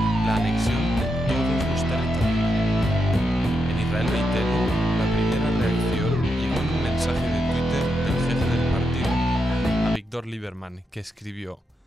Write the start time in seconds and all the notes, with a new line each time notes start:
Already playing: A1 A2 E3 A3
0.04 A5, cajon slap
0.37 G5, cajon slap
0.66 A#1 A#2 F3 A#3, cajon bass
0.97 E1 E2 B2 D5, cajon bass, cajon slap
1.27 C2 C3 G3 C4 E5, cajon slap
1.59 E1 E2 B2 E3, cajon slap
1.90 cajon slap
2.21 A1 A2 E3 A3, cajon bass
2.51 cajon slap
2.83 G1 G2 D3 G3, cajon bass
3.13 B1 B2 F#3 B3, cajon bass
3.44 E1 E2 B2 E3, cajon bass
3.75 cajon slap
4.05 B1 B2 F#3 B3 A4 D5, cajon slap
4.36 F#4 B4, cajon slap
4.66 A1 A2 E3 A3 E4 A4, cajon bass
4.99 A4, cajon slap
5.32 cajon slap
5.61 A#1 A#2 F3 A#3, cajon bass
5.92 E1 E2 B2, cajon bass, cajon slap
6.23 C2 C3 G3 C4, cajon slap
6.53 E1 E2 B2 E3 G5, cajon slap
6.83 E5, cajon slap
7.01 B4
7.16 E5, cajon bass
7.48 B4, cajon slap
7.81 cajon slap
8.09 F1 F2 C3 F3, cajon bass
8.39 E1 E2 B2 E3, cajon bass
8.73 cajon slap
9.01 B1 B2 F#3 B3 A5, cajon slap
9.34 E5, cajon slap
9.50 B4
9.63 A1 A2 E3 A3 E5, cajon bass